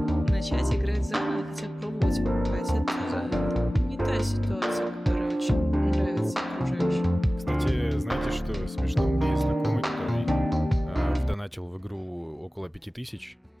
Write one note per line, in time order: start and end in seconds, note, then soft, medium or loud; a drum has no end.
0.00 2.04 D#3 medium
0.00 2.01 A#3 medium
0.00 2.02 C4 medium
0.00 0.18 D4 medium
0.00 0.18 D#4 medium
0.00 1.98 G4 medium
0.00 0.18 A#4 medium
0.00 2.04 D5 medium
0.00 2.03 A5 medium
0.08 0.22 D#2 loud
0.08 closed hi-hat medium
0.28 kick loud
0.28 closed hi-hat medium
0.51 1.05 C2 medium
0.51 0.71 D4 loud
0.51 0.71 D#4 loud
0.51 0.71 F4 loud
0.51 closed hi-hat soft
0.71 kick medium
0.71 closed hi-hat medium
0.95 muted clean electric guitar stroke soft
0.95 closed hi-hat medium
1.14 1.38 D4 medium
1.14 1.38 D#4 medium
1.14 1.39 G4 medium
1.14 clap loud
1.14 closed hi-hat medium
1.39 closed hi-hat soft
1.58 muted clean electric guitar stroke soft
1.58 closed hi-hat loud
1.82 closed hi-hat medium
2.00 2.57 G1 loud
2.00 3.27 F3 medium
2.00 3.27 A#3 medium
2.00 3.27 C4 medium
2.00 3.28 D4 medium
2.00 3.28 A5 loud
2.00 muted clean electric guitar stroke loud
2.00 kick loud
2.00 closed hi-hat medium
2.25 2.79 F4 medium
2.25 2.79 A4 medium
2.25 2.79 A#4 medium
2.25 2.79 C5 loud
2.25 closed hi-hat soft
2.45 closed hi-hat medium
2.69 2.83 D2 loud
2.69 closed hi-hat medium
2.89 clap loud
2.89 closed hi-hat medium
3.12 3.26 F2 loud
3.12 closed hi-hat soft
3.30 3.48 G1 medium
3.30 5.03 F3 medium
3.30 5.03 A#3 medium
3.30 5.04 C4 medium
3.30 5.04 D4 medium
3.30 3.66 F4 medium
3.30 3.66 A4 medium
3.30 3.66 A#4 medium
3.30 3.66 D5 medium
3.30 closed hi-hat medium
3.56 3.69 A#1 loud
3.56 closed hi-hat medium
3.76 3.95 G1 soft
3.76 kick loud
3.76 closed hi-hat medium
3.99 4.53 G1 medium
3.99 4.19 F4 loud
3.99 4.19 A4 loud
3.99 4.19 A#4 loud
3.99 4.19 C5 loud
3.99 closed hi-hat soft
4.19 closed hi-hat medium
4.43 muted clean electric guitar stroke soft
4.43 closed hi-hat medium
4.62 4.86 F4 medium
4.62 4.86 A4 medium
4.62 4.86 A#4 medium
4.62 4.86 D5 medium
4.62 clap loud
4.62 closed hi-hat medium
4.87 closed hi-hat soft
5.06 5.59 D4 medium
5.06 5.59 F4 medium
5.06 5.59 C5 loud
5.06 kick loud
5.06 closed hi-hat medium
5.30 closed hi-hat medium
5.48 6.05 D2 loud
5.48 6.75 F3 medium
5.48 6.75 A3 medium
5.48 6.75 C4 medium
5.48 6.76 D4 medium
5.48 6.76 C5 medium
5.48 kick loud
5.48 closed hi-hat soft
5.73 6.27 D4 medium
5.73 6.27 F4 medium
5.73 6.27 G4 medium
5.73 closed hi-hat soft
5.93 closed hi-hat medium
6.17 6.30 A2 loud
6.17 closed hi-hat medium
6.37 clap loud
6.37 closed hi-hat medium
6.60 6.74 C2 loud
6.60 closed hi-hat soft
6.79 6.96 D2 medium
6.79 8.92 F3 medium
6.79 8.92 A3 medium
6.79 8.93 C4 medium
6.79 7.14 D4 medium
6.79 8.93 D4 medium
6.79 7.14 F4 medium
6.79 7.14 A4 medium
6.79 8.93 A4 medium
6.79 closed hi-hat medium
7.04 7.17 F2 loud
7.04 closed hi-hat medium
7.23 kick loud
7.23 closed hi-hat medium
7.47 8.01 D2 medium
7.47 7.67 D4 loud
7.47 7.67 F4 loud
7.47 7.67 C5 loud
7.47 closed hi-hat soft
7.67 kick medium
7.67 closed hi-hat medium
7.91 muted clean electric guitar stroke soft
7.91 closed hi-hat medium
8.10 8.66 D1 medium
8.10 8.34 D4 medium
8.10 8.34 F4 medium
8.10 8.34 C5 medium
8.10 clap loud
8.10 closed hi-hat medium
8.35 closed hi-hat soft
8.54 muted clean electric guitar stroke soft
8.54 closed hi-hat medium
8.78 8.91 C2 medium
8.78 closed hi-hat medium
8.96 9.53 C2 loud
8.96 10.22 D#3 medium
8.96 10.23 A#3 medium
8.96 10.23 C4 medium
8.96 10.24 G4 loud
8.96 10.24 D5 medium
8.96 muted clean electric guitar stroke loud
8.96 kick loud
8.96 closed hi-hat soft
8.96 tambourine soft
9.21 9.74 D4 medium
9.21 9.74 D#4 medium
9.21 9.75 A#4 loud
9.21 closed hi-hat soft
9.21 tambourine soft
9.41 closed hi-hat medium
9.65 9.78 A2 loud
9.65 closed hi-hat soft
9.65 tambourine medium
9.85 clap loud
9.85 closed hi-hat medium
9.85 tambourine soft
10.08 10.22 A#2 loud
10.08 closed hi-hat soft
10.08 tambourine soft
10.27 10.44 C2 medium
10.27 11.34 D#3 medium
10.27 11.34 A#3 medium
10.27 11.34 C4 medium
10.27 10.61 D4 medium
10.27 10.62 D#4 medium
10.27 10.62 G4 medium
10.27 11.34 D5 medium
10.27 11.34 A5 medium
10.27 closed hi-hat medium
10.52 10.65 D#2 loud
10.52 closed hi-hat soft
10.52 tambourine soft
10.71 10.90 C2 soft
10.71 kick loud
10.71 closed hi-hat medium
10.71 tambourine soft
10.95 11.34 C2 medium
10.95 11.15 D4 loud
10.95 11.15 D#4 loud
10.95 11.15 F4 loud
10.95 closed hi-hat soft
10.95 tambourine soft
11.15 closed hi-hat medium